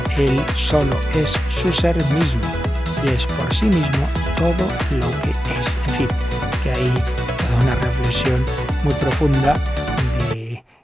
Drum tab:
HH |xxoxxooxxxoxxxox|xxoxxxoxxxoxxxox|xxoxxooxxxoxxxox|xxoxxxoxxxoxxxo-|
CP |-x--x-------x---|----x-------x---|-x--x-------x---|----x-------x---|
BD |o---o-o-o---o---|o---o---o---o---|o---o-o-o---o---|o---o---o---o---|

HH |xxoxxooxxxoxxxox|xxoxxxoxxxoxxxox|
CP |-x--x-------x---|----x-------x---|
BD |o---o-o-o---o---|o---o---o---o---|